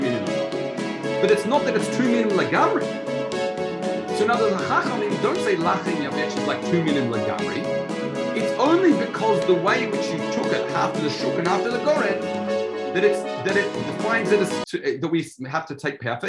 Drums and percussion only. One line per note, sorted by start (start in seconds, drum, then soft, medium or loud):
0.02 closed hi-hat medium
0.27 kick medium
0.27 closed hi-hat medium
0.52 kick medium
0.52 closed hi-hat medium
0.52 cowbell medium
0.78 snare loud
0.78 closed hi-hat medium
1.03 closed hi-hat medium
1.29 kick loud
1.29 closed hi-hat medium
1.54 closed hi-hat medium
1.54 mid tom medium
1.79 snare loud
1.79 closed hi-hat medium
2.05 closed hi-hat medium
2.30 kick loud
2.30 closed hi-hat medium
2.56 closed hi-hat medium
2.56 cowbell medium
2.81 snare loud
2.81 closed hi-hat medium
3.06 closed hi-hat medium
3.06 cowbell medium
3.32 kick loud
3.32 closed hi-hat medium
3.57 closed hi-hat medium
3.57 mid tom medium
3.83 snare loud
3.83 closed hi-hat medium
4.08 closed hi-hat medium
4.21 mid tom loud
4.33 kick medium
4.33 closed hi-hat medium
4.59 kick medium
4.59 closed hi-hat medium
4.85 snare medium
5.10 snare loud
5.23 snare medium
5.35 kick loud
5.35 closed hi-hat medium
5.61 closed hi-hat medium
5.61 mid tom medium
5.86 snare loud
5.86 closed hi-hat medium
6.11 closed hi-hat medium
6.11 cowbell medium
6.37 kick medium
6.37 closed hi-hat medium
6.50 mid tom medium
6.62 closed hi-hat medium
6.88 snare loud
6.88 closed hi-hat medium
7.13 closed hi-hat medium
7.39 kick loud
7.39 closed hi-hat medium
7.64 closed hi-hat medium
7.64 mid tom medium
7.89 snare loud
7.89 closed hi-hat medium
8.15 closed hi-hat medium
8.40 kick medium
8.40 closed hi-hat medium
8.66 kick medium
8.66 closed hi-hat medium
8.91 snare loud
8.91 closed hi-hat medium
9.17 closed hi-hat medium
9.42 kick loud
9.42 closed hi-hat medium
9.68 closed hi-hat medium
9.68 mid tom medium
9.93 snare loud
9.93 closed hi-hat medium
10.18 closed hi-hat medium
10.43 kick medium
10.43 closed hi-hat medium
10.69 closed hi-hat medium
10.94 snare loud
10.94 closed hi-hat medium
11.20 closed hi-hat medium
11.20 cowbell medium
11.45 kick loud
11.45 closed hi-hat medium
11.71 closed hi-hat medium
11.71 mid tom medium
11.96 snare loud
11.96 closed hi-hat medium
12.22 closed hi-hat medium
12.34 mid tom loud
13.49 kick loud
13.49 crash loud
13.74 closed hi-hat medium
13.74 mid tom medium
13.99 snare loud
13.99 closed hi-hat medium
14.25 closed hi-hat medium
14.50 kick loud
14.50 closed hi-hat medium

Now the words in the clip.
minim or not. But it's not that it's two minim lagamri. So now there's a chachamim don't say lachin yavesh is like two minim lagamri. It's only because the way which you took it, after the shuk and to the goren, that it's that it defines it as to, that we have to take power for